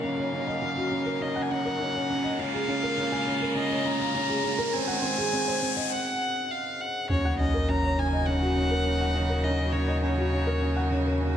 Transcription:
0.00 2.35 C#3 medium
0.00 2.35 F#3 medium
0.00 2.35 A#3 medium
0.00 0.04 C#4 medium
0.00 0.12 C#4 medium
0.00 2.35 D#4 medium
0.00 0.77 F#4 medium
0.00 1.06 A#4 medium
0.00 4.71 A#4 medium
0.00 0.18 C#5 medium
0.00 0.47 D#5 medium
0.00 1.23 F5 medium
0.00 1.36 F#5 medium
0.00 riser medium
0.18 0.32 C#5 medium
0.33 0.47 C#4 medium
0.47 0.61 D#5 medium
0.62 0.70 C#4 medium
0.77 0.91 F#4 medium
0.91 1.05 C#4 medium
1.06 1.20 A#4 medium
1.21 1.35 C#4 medium
1.21 1.44 D#5 medium
1.36 1.50 F#5 medium
1.42 1.52 G#5 medium
1.51 1.65 C#4 medium
1.51 2.40 F#5 loud
1.65 1.74 A#4 medium
1.80 1.88 C#4 medium
1.95 2.09 C#5 medium
2.10 2.24 C#4 medium
2.24 2.38 D#5 medium
2.39 4.72 C#3 medium
2.39 4.72 G#3 medium
2.39 4.72 A#3 medium
2.39 2.47 C#4 medium
2.39 4.72 F4 medium
2.39 3.56 F5 loud
2.54 2.68 G#4 medium
2.68 2.82 C#4 medium
2.83 2.97 A#4 medium
2.98 3.12 C#4 medium
3.12 3.26 G#5 medium
3.27 3.41 C#4 medium
3.42 3.50 A#4 medium
3.56 3.64 C#4 medium
3.56 3.87 D#5 loud
3.70 3.85 C#5 medium
3.85 3.99 C#4 medium
3.85 4.75 A#5 loud
4.00 4.14 F5 medium
4.14 4.23 C#4 medium
4.29 4.44 G#4 medium
4.44 4.58 C#4 medium
4.59 4.73 A#4 loud
4.73 5.91 D#3 medium
4.73 5.91 G#3 medium
4.73 4.88 C4 medium
4.73 5.91 C4 medium
4.73 5.90 F#4 medium
4.73 5.91 C5 medium
4.73 5.92 G#5 loud
4.88 5.02 F#5 medium
5.02 5.17 C4 medium
5.18 5.26 G#4 medium
5.33 5.41 C4 medium
5.48 5.61 C5 medium
5.62 5.76 C4 medium
5.77 5.91 D#5 medium
5.92 6.52 F#5 loud
6.51 6.82 F5 medium
6.81 7.10 F#5 medium
7.09 11.37 D#2 medium
7.09 11.37 C#3 medium
7.09 11.37 F#3 medium
7.09 11.37 A#3 medium
7.09 7.24 C#4 medium
7.09 11.37 D#4 medium
7.09 11.37 F#4 medium
7.09 7.37 C#5 loud
7.09 sub drop medium
7.25 7.39 F#5 medium
7.40 7.53 C#4 medium
7.40 7.71 D#5 medium
7.54 7.62 A#4 medium
7.69 7.77 C#4 medium
7.69 8.01 A#5 loud
7.84 7.97 C#5 medium
7.98 8.12 C#4 medium
7.98 8.28 G#5 loud
8.13 8.27 D#5 medium
8.26 8.36 C#4 medium
8.26 9.45 F#5 loud
8.42 8.56 F#4 medium
8.57 8.70 C#4 medium
8.71 8.85 A#4 medium
8.86 9.00 C#4 medium
9.01 9.15 F#5 medium
9.15 9.29 C#4 medium
9.30 9.38 A#4 medium
9.44 9.53 C#4 medium
9.44 9.74 D#5 medium
9.58 9.73 C#5 medium
9.72 9.88 C#4 medium
9.72 10.02 C#5 medium
9.88 10.02 D#5 medium
10.03 10.12 C#4 medium
10.03 11.17 C#5 medium
10.18 10.32 F#4 medium
10.33 10.47 C#4 medium
10.47 10.61 A#4 medium
10.62 10.76 C#4 medium
10.77 10.91 F#5 medium
10.92 11.06 C#4 medium
11.06 11.15 A#4 medium
11.21 11.29 C#4 medium

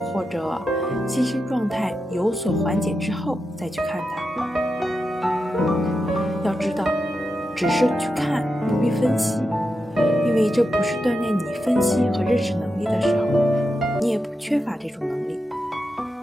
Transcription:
0.00 0.91 G2 soft
0.00 0.92 F3 soft
0.00 0.91 A#3 soft
0.00 0.94 C#4 soft
0.00 0.94 A#4 medium
0.00 0.93 C#5 medium
0.00 0.94 F5 medium
0.67 0.93 E4 soft
0.67 2.21 G4 medium
0.67 1.89 C5 medium
0.89 2.49 C3 soft
0.89 2.50 G3 soft
0.89 2.50 A#3 soft
0.95 2.51 E4 soft
1.70 2.08 E5 soft
1.90 2.24 C5 soft
2.11 2.35 A#4 soft
2.31 2.51 G4 soft
2.47 5.58 F2 soft
2.47 5.59 D#3 soft
2.47 5.60 G#3 soft
2.52 5.63 G4 soft
3.78 4.54 D#5 medium
4.55 5.58 D#5 medium
5.54 5.60 A#4 medium
5.54 6.08 B4 medium
5.59 8.68 F2 soft
5.59 8.69 D#3 soft
5.59 8.67 G#3 soft
5.59 7.64 A3 soft
5.59 7.12 D#4 medium
5.64 8.69 C#4 soft
6.08 6.90 C#5 medium
6.86 7.61 D#5 loud
7.63 8.66 F3 soft
7.63 8.69 A3 soft
7.63 8.70 B3 soft
7.63 8.38 F5 medium
7.69 8.70 D#4 soft
8.67 11.75 A#2 soft
8.67 9.95 F3 soft
8.67 11.76 G#3 soft
8.67 9.98 C4 soft
8.67 11.77 C#4 soft
8.72 11.78 D#4 medium
9.96 11.76 D#3 soft
9.96 11.76 F3 soft
9.96 11.77 A#3 soft
9.96 11.77 C4 medium
9.96 10.72 D#5 medium
10.73 11.73 G#4 medium
10.73 11.79 D#5 loud
11.76 13.31 G#2 soft
11.76 13.32 F#3 soft
11.76 13.32 G#3 soft
11.76 13.28 B3 soft
11.76 13.28 F#4 medium
11.76 11.88 B4 medium
12.26 13.01 C#5 medium
13.03 13.32 F4 medium
13.03 13.79 D5 medium
13.28 14.00 C#3 soft
13.28 14.00 B3 soft
13.28 14.00 D4 soft
13.33 14.00 F4 medium
13.81 14.00 F5 medium

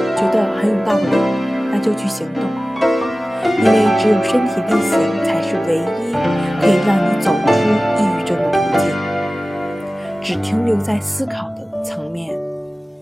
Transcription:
0.00 1.02 C3 soft
0.00 1.06 G3 soft
0.00 1.10 A#3 soft
0.00 0.89 D4 soft
0.00 0.86 E4 medium
0.00 0.86 A#4 medium
0.00 0.86 C5 medium
0.00 0.86 E5 medium
0.90 1.09 D4 medium
0.90 1.09 D5 medium
1.03 3.60 C3 medium
1.03 3.60 G3 soft
1.11 2.33 A#3 soft
1.11 2.14 C4 medium
1.11 2.14 E4 medium
1.11 2.14 G4 medium
1.11 2.14 C5 medium
2.35 3.62 A#3 soft
2.35 3.63 C4 soft
2.81 3.40 E4 medium
2.81 3.40 A#4 medium
2.81 3.40 C5 medium
2.81 3.40 E5 medium
3.45 3.64 F4 medium
3.45 3.63 F5 medium
3.58 6.15 A2 soft
3.58 6.17 G3 soft
3.65 6.18 A#3 soft
3.65 4.70 C#4 soft
3.65 4.68 G4 medium
3.65 4.68 C#5 medium
3.65 4.67 E5 medium
3.65 4.67 G5 loud
4.68 6.17 A3 soft
4.68 6.18 C#4 soft
4.68 4.90 F4 medium
4.68 4.90 F5 medium
4.92 5.21 E4 medium
4.92 5.95 A#4 medium
4.92 5.95 C#5 medium
4.92 5.94 E5 medium
5.22 5.67 E4 soft
5.54 6.04 G4 soft
5.87 6.31 A4 soft
6.13 8.70 D2 soft
6.13 8.71 D3 soft
6.20 8.75 F3 medium
6.20 8.73 C4 soft
6.62 7.21 F4 medium
6.62 7.21 C5 medium
6.62 7.21 D5 medium
6.62 7.21 F5 medium
7.25 7.45 G4 medium
7.25 7.44 G5 medium
7.45 8.72 C3 soft
7.45 8.73 D4 soft
7.45 8.73 F4 medium
7.45 8.49 A4 medium
7.45 8.49 D5 medium
7.45 8.49 F5 medium
7.45 8.49 A5 medium
8.53 8.72 G4 medium
8.53 8.72 G5 medium
8.72 11.20 G2 soft
8.72 11.20 D3 soft
8.72 11.20 B3 soft
8.72 11.20 F4 soft
8.72 9.76 B4 medium
8.72 9.76 D5 medium
8.72 9.76 F5 medium

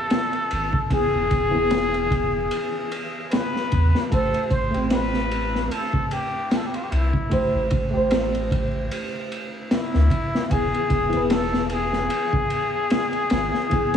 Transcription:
0.00 0.85 E3 medium
0.00 0.87 B3 medium
0.00 0.93 A4 loud
0.00 0.89 B4 medium
0.10 snare loud
0.10 ride medium
0.33 ride soft
0.51 0.71 G#1 medium
0.51 ride medium
0.73 kick medium
0.90 1.48 E3 medium
0.90 1.49 B3 medium
0.90 3.06 G#4 loud
0.90 1.49 G#4 medium
0.90 kick loud
0.90 ride medium
1.14 1.29 E1 medium
1.31 1.51 E1 medium
1.31 kick medium
1.31 ride medium
1.51 2.48 E1 medium
1.51 4.05 E3 medium
1.51 4.07 B3 medium
1.58 4.09 G#4 medium
1.71 snare loud
1.71 ride medium
1.94 ride soft
2.11 kick medium
2.11 ride medium
2.51 ride medium
2.91 ride medium
3.31 4.12 B4 loud
3.31 snare loud
3.31 ride medium
3.56 snare soft
3.72 3.92 E2 medium
3.72 kick loud
3.72 ride medium
3.95 snare soft
4.10 4.31 A1 loud
4.10 4.68 A3 medium
4.10 4.68 G4 medium
4.10 4.50 A4 loud
4.10 4.69 C5 medium
4.10 kick medium
4.10 ride medium
4.34 ride soft
4.50 4.71 A1 medium
4.50 4.88 C5 loud
4.50 kick medium
4.50 ride medium
4.71 5.68 A1 medium
4.71 7.25 A3 medium
4.71 7.27 G4 medium
4.71 ride soft
4.77 7.29 C4 medium
4.90 5.73 B4 loud
4.90 snare loud
4.90 ride medium
5.13 snare soft
5.31 ride medium
5.55 snare soft
5.71 6.14 A4 loud
5.71 ride medium
5.93 kick medium
6.11 6.57 G4 loud
6.11 ride medium
6.51 snare loud
6.51 ride medium
6.56 6.68 A4 medium
6.66 6.77 G4 medium
6.74 6.85 F4 medium
6.74 ride soft
6.83 6.93 G4 medium
6.91 7.11 C2 medium
6.91 7.71 E4 medium
6.91 ride medium
7.14 kick medium
7.30 7.87 A3 medium
7.30 7.88 G4 medium
7.30 7.89 C5 medium
7.30 kick loud
7.30 ride medium
7.54 7.69 A1 loud
7.71 7.91 A1 medium
7.71 kick medium
7.71 ride medium
7.90 10.45 A3 medium
7.90 10.47 G4 medium
7.95 8.88 A1 medium
7.95 10.48 C5 medium
8.11 snare loud
8.11 ride medium
8.35 ride soft
8.51 kick loud
8.51 ride medium
8.91 ride medium
9.32 ride medium
9.71 10.52 E4 loud
9.71 snare loud
9.71 ride medium
9.94 10.09 D2 medium
9.94 snare soft
10.10 kick medium
10.10 ride medium
10.35 snare soft
10.49 10.71 E1 loud
10.49 11.07 E3 medium
10.49 11.08 B3 medium
10.49 11.33 G#4 loud
10.49 11.09 G#4 medium
10.49 kick medium
10.49 ride medium
10.74 ride soft
10.90 11.11 E1 medium
10.90 kick medium
10.90 ride medium
11.10 12.08 E1 medium
11.10 13.65 E3 medium
11.10 13.67 B3 medium
11.10 ride soft
11.17 13.68 B4 medium
11.30 11.73 A4 loud
11.30 snare loud
11.30 ride medium
11.54 snare soft
11.69 13.96 G#4 loud
11.69 ride medium
11.93 snare soft
12.10 ride medium
12.33 kick medium
12.50 ride medium
12.90 snare loud
12.90 ride medium
13.13 ride soft
13.30 13.51 G#1 medium
13.30 snare loud
13.30 ride medium
13.54 snare soft
13.70 13.96 E3 medium
13.70 13.96 B3 medium
13.70 13.96 G#4 medium
13.70 kick medium
13.70 ride medium

